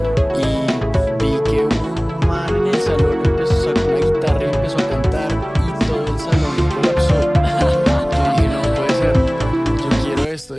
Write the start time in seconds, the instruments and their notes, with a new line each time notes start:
Already playing: fm bass A1, analog synth pad C#3 E3 A3 E4, soft synth lead B4
0.05 synth arpeggio sound E4
0.17 synth arpeggio sound G#4, soft synth lead C#5, kick, closed hi-hat
0.30 synth arpeggio sound F#4
0.43 fm bass A1, synth arpeggio sound G#4, soft synth lead D#5, closed hi-hat
0.68 synth arpeggio sound F#4, soft synth lead E5, snare, closed hi-hat
0.81 fm bass A1, synth arpeggio sound G#4
0.94 fm bass A1, synth arpeggio sound F#4, soft synth lead C#5, kick, closed hi-hat
1.07 synth arpeggio sound E4
1.20 fm bass A1, synth arpeggio sound E4, soft synth lead A4, closed hi-hat
1.33 synth arpeggio sound G#4
1.45 fm bass A1, synth arpeggio sound E4, closed hi-hat
1.58 synth arpeggio sound F#4
1.71 fm bass A1, synth arpeggio sound E4, snare, closed hi-hat
1.84 synth arpeggio sound F#4
1.96 fm bass A1, closed hi-hat
2.09 synth arpeggio sound E4
2.22 fm bass F#1, analog synth pad F#3 A#3 F#4, synth arpeggio sound G#4, kick, closed hi-hat
2.35 synth arpeggio sound F#4
2.48 fm bass F#1, synth arpeggio sound G#4, soft synth lead G#4, closed hi-hat
2.73 synth arpeggio sound F#4, soft synth lead A#4, snare, closed hi-hat
2.86 fm bass F#1, synth arpeggio sound G#4
2.99 fm bass F#1, synth arpeggio sound F#4, kick, closed hi-hat
3.12 synth arpeggio sound E4
3.25 fm bass F#1, synth arpeggio sound E4, soft synth lead A#4, kick, closed hi-hat
3.38 synth arpeggio sound F#4
3.50 fm bass F#1, synth arpeggio sound E4, kick, closed hi-hat
3.63 synth arpeggio sound F#4
3.76 fm bass F#1, synth arpeggio sound E4, snare, closed hi-hat
3.89 synth arpeggio sound F#4
4.02 fm bass F#1, closed hi-hat
4.15 synth arpeggio sound E4
4.27 fm bass A1, analog synth pad E3 A3 E4, synth arpeggio sound G#4, soft synth lead C#5, kick, closed hi-hat
4.40 synth arpeggio sound F#4
4.53 fm bass A1, synth arpeggio sound G#4, closed hi-hat
4.78 synth arpeggio sound F#4, snare, closed hi-hat
4.91 fm bass A1, synth arpeggio sound G#4
5.04 fm bass A1, synth arpeggio sound F#4, kick, closed hi-hat
5.17 synth arpeggio sound E4
5.30 fm bass A1, analog synth pad G3, synth arpeggio sound E4, closed hi-hat
5.43 synth arpeggio sound G4
5.55 fm bass A1, synth arpeggio sound E4, kick, closed hi-hat
5.68 synth arpeggio sound G4
5.81 fm bass A1, synth arpeggio sound E4, snare, closed hi-hat
5.94 synth arpeggio sound F4
6.07 fm bass A1, closed hi-hat
6.20 synth arpeggio sound E4
6.32 fm bass D2, analog synth pad D3 F3 A3 F4, synth arpeggio sound E4, kick, closed hi-hat, crash
6.45 synth arpeggio sound D4
6.58 fm bass D2, synth arpeggio sound F4, closed hi-hat
6.71 synth arpeggio sound G4, closed hi-hat
6.84 synth arpeggio sound F4, soft synth lead C5, snare, closed hi-hat
6.96 fm bass D2, synth arpeggio sound D4
7.09 fm bass D2, synth arpeggio sound C4, soft synth lead D5, kick, open hi-hat
7.22 synth arpeggio sound F4, closed hi-hat
7.35 fm bass D2, synth arpeggio sound E4, soft synth lead F5, kick, closed hi-hat
7.48 synth arpeggio sound F4
7.61 fm bass D2, synth arpeggio sound D4, soft synth lead C5, closed hi-hat
7.73 closed hi-hat
7.86 fm bass D2, synth arpeggio sound C4, soft synth lead D5, snare, closed hi-hat
8.12 fm bass D2, synth arpeggio sound D4, soft synth lead F5, open hi-hat
8.25 synth arpeggio sound F4, closed hi-hat
8.37 fm bass A1, analog synth pad C3 E3 E4, synth arpeggio sound E4, soft synth lead E5, kick, closed hi-hat
8.50 synth arpeggio sound D4
8.63 fm bass A1, synth arpeggio sound E4, soft synth lead D5, closed hi-hat
8.76 synth arpeggio sound F4, closed hi-hat
8.89 synth arpeggio sound E4, soft synth lead C5, snare, closed hi-hat
9.02 fm bass A1, synth arpeggio sound D4
9.14 fm bass A1, synth arpeggio sound C4, kick, open hi-hat
9.27 synth arpeggio sound E4, closed hi-hat
9.40 fm bass A1, synth arpeggio sound D4, closed hi-hat
9.53 synth arpeggio sound E4
9.66 fm bass A1, synth arpeggio sound D4, closed hi-hat
9.79 closed hi-hat
9.91 fm bass A1, synth arpeggio sound C4, snare, closed hi-hat
10.17 fm bass F1, analog synth pad F3 A3 F4, synth arpeggio sound D4, open hi-hat